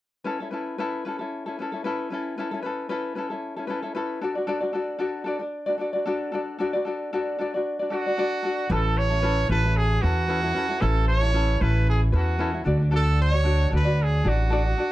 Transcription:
0.24 ukulele C#4 E4 A4 B4
0.40 ukulele C#4 E4 A4
0.51 ukulele C#4 E4 A4 B4
0.78 ukulele C#4 E4 A4 B4
1.05 ukulele C#4 E4 A4 B4
1.19 ukulele C#4 E4 A4
1.46 ukulele C#4 E4 A4
1.59 ukulele C#4 E4 A4 B4
1.72 ukulele C#4 E4 A4
1.84 ukulele C#4 E4 A4 B4
2.10 ukulele C#4 E4 A4 B4
2.38 ukulele C#4 E4 A4 B4
2.51 ukulele C#4 E4 A4
2.62 ukulele C#4 E4 A4 B4
2.89 ukulele C#4 E4 A4 B4
3.15 ukulele C#4 E4 A4 B4
3.30 ukulele C#4 E4 A4
3.56 ukulele C#4 E4 A4
3.67 ukulele C#4 E4 A4 B4
3.82 ukulele C#4 E4 A4
3.95 ukulele C#4 E4 A4 B4
4.21 ukulele D4 F#4 A4 D5
4.35 ukulele D4 F#4 D5
4.47 ukulele D4 F#4 A4 D5
4.61 ukulele D4 F#4 D5
4.73 ukulele D4 F#4 A4 D5
4.99 ukulele D4 F#4 A4 D5
5.24 ukulele D4 F#4 A4 D5
5.39 ukulele D4 D5
5.66 ukulele D4 F#4 D5
5.78 ukulele D4 F#4 A4 D5
5.93 ukulele D4 F#4 D5
6.06 ukulele D4 F#4 A4 D5
6.32 ukulele D4 F#4 A4 D5
6.59 ukulele D4 F#4 A4 D5
6.73 ukulele D4 F#4 D5
6.85 ukulele D4 F#4 A4 D5
7.13 ukulele D4 F#4 A4 D5
7.38 ukulele D4 F#4 A4 D5
7.54 ukulele D4 F#4 D5
7.79 ukulele D4 F#4 D5
7.90 ukulele D4 F#4 A4 D5, trumpet F#4
8.06 ukulele D4 F#4 D5
8.17 ukulele D4 F#4 A4 D5
8.43 ukulele D4 F#4 A4 D5
8.70 upright bass A1, ukulele C#4 E4 A4 B4, trumpet A4
8.97 trumpet C#5
9.10 ukulele C#4 E4 A4
9.22 ukulele C#4 E4 A4 B4
9.49 upright bass A1, ukulele C#4 E4 A4 B4, trumpet B4
9.64 ukulele C#4 E4 A4
9.77 trumpet G#4
10.01 upright bass E2, ukulele C#4 E4 A4 B4, trumpet F#4
10.28 ukulele C#4 E4 A4 B4
10.43 ukulele C#4 E4 A4
10.54 ukulele C#4 E4 A4 B4
10.68 ukulele C#4 E4 A4
10.80 upright bass A1, ukulele C#4 E4 A4 B4, trumpet A4
11.08 trumpet C#5
11.21 ukulele C#4 E4 A4
11.33 ukulele C#4 E4 A4 B4
11.60 upright bass A1, ukulele C#4 E4 A4 B4, trumpet B4
11.89 trumpet G#4
12.12 upright bass E2, ukulele C#4 E4 A4 B4, trumpet F#4
12.38 ukulele C#4 E4 A4 B4
12.52 ukulele C#4 E4 A4
12.64 upright bass D2, ukulele D4 F#4 A4 D5
12.79 ukulele D4 D5
12.91 ukulele D4 F#4 A4 D5
12.96 trumpet A4
13.22 trumpet C#5
13.31 ukulele D4 F#4 D5
13.44 ukulele D4 F#4 A4 D5
13.71 upright bass D2, ukulele D4 F#4 A4 D5
13.75 trumpet B4
13.85 ukulele D4 F#4 D5
14.03 trumpet G#4
14.23 upright bass A1, ukulele D4 F#4 A4 D5
14.28 trumpet F#4
14.50 ukulele D4 F#4 A4 D5
14.65 ukulele D4 D5
14.77 ukulele D4 F#4 A4 D5

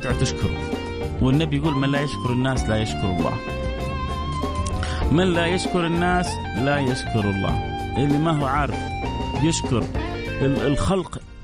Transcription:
Already playing: tine electric piano A4, lead electric guitar C5
0.09 fingered electric bass D#2, tine electric piano A#3 D4 F4 G4, clean electric guitar A#3 D4 G4, lead electric guitar C5, kick, closed hi-hat
0.29 lead electric guitar A#4
0.40 fingered electric bass D#2, muted clean electric guitar stroke, closed hi-hat
0.56 clean electric guitar D4 G4, snare
0.71 muted clean electric guitar stroke, snare, closed hi-hat
0.75 lead electric guitar A#4
0.87 muted clean electric guitar stroke
1.01 fingered electric bass D2, clean electric guitar A#3 D4 G4, closed hi-hat
1.18 muted clean electric guitar stroke, kick
1.32 fingered electric bass D2, clean electric guitar A#3 D4 G4, closed hi-hat
1.49 muted clean electric guitar stroke
1.63 clean electric guitar A#3 D4 G4, lead electric guitar C6, closed hi-hat
1.79 fingered electric bass D#3, muted clean electric guitar stroke
1.94 tine electric piano A#3 D4 F4 G4, snare, closed hi-hat
2.12 fingered electric bass G2
2.25 muted clean electric guitar stroke, closed hi-hat
2.31 lead electric guitar A#5
2.41 muted clean electric guitar stroke
2.55 fingered electric bass D2, clean electric guitar F#3 A3 C4 F4, tine electric piano A3 C4 D4 F#4, kick, closed hi-hat
2.59 lead electric guitar F#5
2.87 fingered electric bass D2, lead electric guitar F5, muted clean electric guitar stroke, closed hi-hat
3.03 clean electric guitar A3 C4 F4
3.18 lead electric guitar C5, muted clean electric guitar stroke, snare, closed hi-hat
3.34 muted clean electric guitar stroke
3.47 fingered electric bass C2, clean electric guitar F#3 A3 C4 F4, closed hi-hat
3.64 muted clean electric guitar stroke, kick
3.78 fingered electric bass C2, clean electric guitar F#3 A3 C4 F4, closed hi-hat
3.94 muted clean electric guitar stroke
4.08 clean electric guitar F#3 A3 C4 F4, closed hi-hat
4.25 fingered electric bass D3, muted clean electric guitar stroke
4.41 tine electric piano D5, snare, closed hi-hat
4.58 fingered electric bass F#2
4.70 tine electric piano F#5, muted clean electric guitar stroke, closed hi-hat
4.86 muted clean electric guitar stroke
5.01 fingered electric bass G1, clean electric guitar F3 A#3 D4 A4, tine electric piano A#3 D4 F4, kick, closed hi-hat
5.06 tine electric piano A4
5.32 fingered electric bass G1, lead electric guitar A#5, muted clean electric guitar stroke, closed hi-hat
5.48 clean electric guitar A#3 D4 A4, lead electric guitar G5
5.63 lead electric guitar F5, muted clean electric guitar stroke, snare, closed hi-hat
5.79 muted clean electric guitar stroke
5.83 lead electric guitar A#5
5.93 fingered electric bass F1, clean electric guitar F3 A#3 D4 A4, closed hi-hat
5.98 lead electric guitar G5
6.10 muted clean electric guitar stroke, kick
6.14 lead electric guitar F5
6.25 fingered electric bass F1, clean electric guitar F3 A#3 D4 A4, lead electric guitar A#5, closed hi-hat
6.41 muted clean electric guitar stroke
6.45 lead electric guitar G5
6.56 clean electric guitar F3 A#3 D4 A4, closed hi-hat
6.60 lead electric guitar F5
6.72 fingered electric bass G2, muted clean electric guitar stroke
6.77 lead electric guitar A#5
6.87 lead electric guitar G5, snare, closed hi-hat
7.04 fingered electric bass A#1, lead electric guitar F5
7.17 muted clean electric guitar stroke, closed hi-hat
7.21 lead electric guitar G5
7.34 muted clean electric guitar stroke
7.48 fingered electric bass G1, clean electric guitar F3 A#3 D4 A4, tine electric piano A#3 D4 F4 G4, kick, closed hi-hat
7.79 fingered electric bass G1, muted clean electric guitar stroke, closed hi-hat
7.96 clean electric guitar A#3 D4 A4
8.10 muted clean electric guitar stroke, snare, closed hi-hat
8.26 muted clean electric guitar stroke
8.40 fingered electric bass F1, clean electric guitar F3 A#3 D4 A4, open hi-hat
8.57 muted clean electric guitar stroke, kick
8.71 fingered electric bass F1, clean electric guitar F3 A#3 D4 A4, lead electric guitar G5, snare
8.88 muted clean electric guitar stroke
9.02 fingered electric bass A#1, clean electric guitar F3 A#3 D4 A4, snare
9.06 lead electric guitar A#5
9.19 muted clean electric guitar stroke, snare
9.34 fingered electric bass A1, lead electric guitar A#5, snare
9.64 fingered electric bass G1, muted clean electric guitar stroke, snare
9.80 muted clean electric guitar stroke, snare
9.94 fingered electric bass G1, clean electric guitar F3 A#3 D4 A4, tine electric piano A#3 D4 F4 A4, kick, crash
9.99 lead electric guitar F4
10.11 lead electric guitar A#4, closed hi-hat
10.25 fingered electric bass G1, lead electric guitar C5, muted clean electric guitar stroke, closed hi-hat
10.42 clean electric guitar A#3 D4 A4
10.56 lead electric guitar D5, muted clean electric guitar stroke, snare, closed hi-hat
10.73 muted clean electric guitar stroke

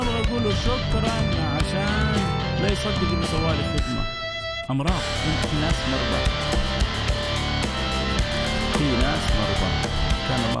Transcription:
Already playing: picked electric bass E2, clean electric guitar A3 C#4 A4
0.01 lead electric guitar C#5
0.23 picked electric bass G1, clean electric guitar G2, kick
0.28 lead electric guitar D5
0.38 mid tom
0.50 picked electric bass G1, distorted electric guitar G2 D3 G3, clean electric guitar G2, floor tom
0.55 lead electric guitar D5
0.66 floor tom
0.79 picked electric bass G1, distorted electric guitar G2 D3, lead electric guitar E5
0.92 floor tom
1.05 picked electric bass G1, distorted electric guitar G2 D3, clean electric guitar G3, snare
1.09 lead electric guitar D5
1.19 floor tom, mid tom
1.32 distorted electric guitar G2 D3, clean electric guitar B3, floor tom
1.36 lead electric guitar D5
1.59 distorted electric guitar G2 D3, picked electric bass G2, clean electric guitar G3, kick, floor tom
1.64 lead electric guitar D5
1.87 picked electric bass C2, distorted electric guitar G2 D3, clean electric guitar B3, lead electric guitar A4, floor tom
2.01 floor tom
2.13 picked electric bass B1, distorted electric guitar G2 D3, clean electric guitar G4, snare, mid tom
2.40 distorted electric guitar G2 D3, clean electric guitar D4, lead electric guitar C5
2.67 picked electric bass C2, distorted electric guitar C3 G3 C4, clean electric guitar C3, lead electric guitar D5, kick, floor tom
2.95 picked electric bass C2, distorted electric guitar C3 G3, lead electric guitar D5, floor tom, mid tom
3.09 floor tom
3.22 picked electric bass E2, distorted electric guitar C3 G3, clean electric guitar C4, snare
3.37 floor tom, mid tom
3.49 distorted electric guitar C3 G3, clean electric guitar E4, floor tom
3.54 lead electric guitar E5
3.78 kick, crash
4.88 picked electric bass D1, distorted electric guitar D2 A2 D3, lead electric guitar D5, kick, crash
5.02 closed hi-hat
5.15 lead electric guitar F#5, closed hi-hat
5.43 lead electric guitar E5, snare, closed hi-hat
5.56 closed hi-hat
5.69 picked electric bass C2, distorted electric guitar C3 G3 C4, lead electric guitar E5, kick, crash
5.95 lead electric guitar D5
6.12 closed hi-hat
6.25 picked electric bass D1, distorted electric guitar D2 A2 D3, kick, closed hi-hat
6.40 snare
6.52 picked electric bass C2, distorted electric guitar C3 G3 C4, snare, closed hi-hat
6.66 closed hi-hat
6.80 picked electric bass D1, distorted electric guitar D2 A2 D3, kick, closed hi-hat
6.94 closed hi-hat
7.08 lead electric guitar D5, kick, closed hi-hat
7.23 closed hi-hat
7.36 lead electric guitar F#5, closed hi-hat
7.63 picked electric bass C2, distorted electric guitar C3 G3 C4, lead electric guitar E5, snare, closed hi-hat
7.77 closed hi-hat
7.92 snare, closed hi-hat
8.17 picked electric bass D1, distorted electric guitar D2 A2 D3, lead electric guitar D5, kick, closed hi-hat
8.32 closed hi-hat
8.46 lead electric guitar C5, closed hi-hat
8.61 closed hi-hat
8.72 picked electric bass C2, distorted electric guitar C3 G3 C4, lead electric guitar D5, snare, closed hi-hat
9.01 picked electric bass F1, distorted electric guitar F2 C3 F3, kick, closed hi-hat
9.15 closed hi-hat
9.27 picked electric bass D1, distorted electric guitar D2 A2 D3, lead electric guitar D5, kick, closed hi-hat
9.42 closed hi-hat
9.56 lead electric guitar F#5, closed hi-hat
9.83 lead electric guitar E5, snare, closed hi-hat
9.96 closed hi-hat
10.10 picked electric bass C2, distorted electric guitar C3 G3 C4, lead electric guitar E5, kick, snare, closed hi-hat
10.37 lead electric guitar D5, closed hi-hat
10.51 closed hi-hat

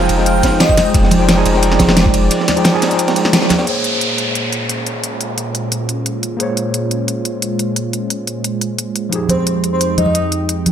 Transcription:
Already playing: analog synth pad G#3 D#4 G5
0.00 tine electric piano F3 D#4 G#4 G#5, snare
0.09 sub bass F1, closed hi-hat, ride, ride bell
0.15 tine electric piano F3 D#4, snare
0.19 tine electric piano G#4 G5
0.26 digital synth lead F5, closed hi-hat, ride
0.43 kick, snare, closed hi-hat, ride, ride bell
0.53 snare
0.60 digital synth lead D#5, snare, closed hi-hat, ride
0.69 kick, ride
0.77 snare, closed hi-hat, ride, ride bell, high conga
0.94 sub bass F1, analog synth pad D5, kick, closed hi-hat, ride
1.03 snare
1.11 closed hi-hat, ride, ride bell, high conga
1.19 tine electric piano F3 D#4 G#4 G5
1.29 snare, closed hi-hat, ride
1.36 tine electric piano F3 D#4 G#4 G#5, snare
1.46 sub bass F1, closed hi-hat, ride, ride bell
1.51 tine electric piano F3 D#4, snare
1.55 tine electric piano G#4 G5
1.63 closed hi-hat, ride
1.72 snare
1.79 sub bass F1, kick, snare, closed hi-hat, ride, ride bell, high conga
1.88 snare, high conga
1.97 snare, closed hi-hat, ride
2.06 kick
2.14 closed hi-hat, ride, ride bell
2.31 closed hi-hat, ride
2.40 snare
2.48 snare, closed hi-hat, ride, ride bell, high conga
2.56 tine electric piano F3 D#4 G#4 G5, closed hi-hat
2.64 snare, closed hi-hat, ride
2.72 tine electric piano F3 D#4 G#4 G#5, snare
2.82 snare, closed hi-hat, ride, ride bell
2.88 tine electric piano F3 D#4, snare, closed hi-hat
2.92 tine electric piano G#4 G5
2.99 closed hi-hat, ride
3.08 snare, closed hi-hat, ride
3.16 snare, closed hi-hat, ride bell
3.25 snare, ride
3.33 snare, closed hi-hat, ride
3.42 snare, ride
3.49 snare, closed hi-hat, ride, ride bell, high conga
3.59 snare, ride
3.64 analog synth pad A#2 G#3 C#4 F4, tine electric piano A#3 G#4, closed hi-hat, downlifter
3.68 tine electric piano C5 C#5
3.84 closed hi-hat
4.01 closed hi-hat
4.18 closed hi-hat
4.35 closed hi-hat
4.53 closed hi-hat
4.69 closed hi-hat
4.87 closed hi-hat
5.04 closed hi-hat
5.21 closed hi-hat
5.38 closed hi-hat
5.55 closed hi-hat
5.72 closed hi-hat
5.89 closed hi-hat
6.06 closed hi-hat
6.23 closed hi-hat
6.37 tine electric piano A#3 G#4, closed hi-hat
6.41 tine electric piano C5 C#5
6.57 closed hi-hat
6.74 closed hi-hat
6.91 closed hi-hat
7.08 closed hi-hat
7.25 closed hi-hat
7.42 closed hi-hat
7.59 closed hi-hat
7.76 closed hi-hat
7.93 closed hi-hat
8.10 closed hi-hat
8.27 closed hi-hat
8.44 closed hi-hat
8.61 closed hi-hat
8.79 closed hi-hat
8.96 closed hi-hat
9.09 analog synth pad F2 D#4 G5, tine electric piano F3 D#4, closed hi-hat
9.13 tine electric piano G4 G#4
9.29 digital synth lead C5, closed hi-hat, high conga
9.39 digital synth lead C5
9.47 closed hi-hat
9.64 closed hi-hat
9.73 digital synth lead C5
9.81 closed hi-hat
9.98 digital synth lead D#5, closed hi-hat, high conga
10.06 high conga
10.15 closed hi-hat
10.32 closed hi-hat
10.49 closed hi-hat
10.66 closed hi-hat, high conga

